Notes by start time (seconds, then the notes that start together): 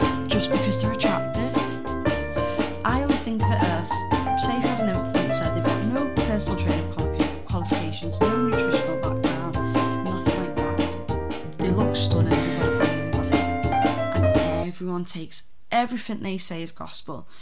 0.00 F1 C4 F4 A4 C5, kick, snare, closed hi-hat
0.31 C4 F4 A4 D5, kick, closed hi-hat
0.43 C2
0.51 A1 C4 F4 A4 C5, snare, closed hi-hat
0.83 C4 F4 A4 C5, kick, closed hi-hat
0.93 C2
1.03 C2 C4 E4 G4 C5 E5, snare, closed hi-hat
1.34 A#1 C4 E4 G4 C5, kick, closed hi-hat
1.54 C4 E4 G4 C5, snare, closed hi-hat
1.71 closed hi-hat
1.85 D#2 C4 E4 G4 C5, closed hi-hat
2.05 D2 A#3 D4 F4 A#4 D5, kick, snare, closed hi-hat
2.36 A#3 D4 F4 C5 D5, kick, closed hi-hat
2.47 F2
2.57 A#3 D4 F4 A#4, snare, closed hi-hat
2.87 D#2 A#3 D#4 G4 A#4, kick, closed hi-hat
3.09 snare, closed hi-hat
3.39 G2 A#3 D#4 G4 A#4 A#5, kick, closed hi-hat
3.59 A#3 D#4 G4 A#4 A5, snare, closed hi-hat
3.76 closed hi-hat
3.91 F#2 A#3 D#4 G4 A#4 A#5, closed hi-hat
4.11 F1 C4 F4 A4 C5 A5, kick, snare, closed hi-hat
4.26 G5
4.42 C4 F4 A4 C5, kick, closed hi-hat
4.53 C2
4.62 C4 F4 A4 C5 F5, snare, closed hi-hat
4.79 E5
4.94 A1 C4 F4 A4 C5, kick, closed hi-hat
5.14 C2 C4 E4 G4 C5 D5, snare, closed hi-hat
5.29 E5
5.44 A1 C4 E4 G4 C5, kick, closed hi-hat
5.64 C4 E4 G4 C5 D5, snare, closed hi-hat
5.81 closed hi-hat
5.95 D#2 C4 E4 G4 C5 D5, closed hi-hat
6.16 D2 A#3 D4 F4 A#4, kick, snare, closed hi-hat
6.46 A#3 D4 F4 A#4, kick, closed hi-hat
6.58 F2
6.67 A#3 D4 F4 A#4, snare, closed hi-hat
6.98 D#2 A#3 D#4 G4 A#4, kick, closed hi-hat
7.19 snare, closed hi-hat
7.49 G2, kick, closed hi-hat
7.60 G5 A#5
7.70 D#5 G5, snare, closed hi-hat
8.01 F#2 A#4 D5, closed hi-hat
8.12 C5 D#5
8.21 F1 C4 F4 A4 C5, kick, snare, closed hi-hat
8.52 C4 F4 A4 A#4 D5, kick, closed hi-hat
8.62 C2, closed hi-hat
8.72 C4 F4 A4 C5 D5, snare, closed hi-hat
9.03 A1 C4 F4 A4 C5, kick, closed hi-hat
9.23 C2 C4 E4 G4 C5, snare, closed hi-hat
9.53 A1 C4 E4 G4 C5, kick, closed hi-hat
9.74 C4 E4 G4 C5, snare, closed hi-hat
9.91 closed hi-hat
10.05 G1 C4 E4 G4 C5, closed hi-hat
10.26 D2 A#3 D4 F4 A#4, kick, snare, closed hi-hat
10.56 A#3 D4 F4 A#4, kick, closed hi-hat
10.67 F2
10.77 A#3 D4 F4 A#4, snare, closed hi-hat
11.08 D#2 A#3 D#4 G4 A#4, kick, closed hi-hat
11.30 snare
11.43 D#3
11.59 D#2 A#3 D#4 G4 A#4, high tom
11.70 G2, high tom
11.80 G1 B3 D4 G4 B4, mid tom
11.96 G1
12.10 G2 B3 D4 G4 B4, floor tom
12.21 floor tom
12.31 D2 C4 D4 F4 A4, kick, snare, crash
12.61 C4 D4 F4 A4 A#4, kick, closed hi-hat
12.72 A2
12.80 C4 D4 F4 A4 D5, snare, closed hi-hat
13.13 F2 C4 D4 F4 A4, kick, closed hi-hat
13.23 closed hi-hat
13.32 C4 D4 F4 A4 F5, snare, closed hi-hat
13.63 A2 C4 D4 F4 A4, kick, closed hi-hat
13.72 G5
13.82 C4 D4 F4 C5 F5, snare, closed hi-hat
13.97 E5
14.15 F#2 C4 D4 F4 A4, closed hi-hat
14.23 D#5
14.34 F2 C4 D#4 F4 A4, kick, snare, closed hi-hat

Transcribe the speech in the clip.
just because they're attractive. I always think of it as say if you had an influencer, they've got no personal training qualifications, no nutritional background, nothing like that. They look stunning, they've got a banging body, and everyone takes everything they say is gospel.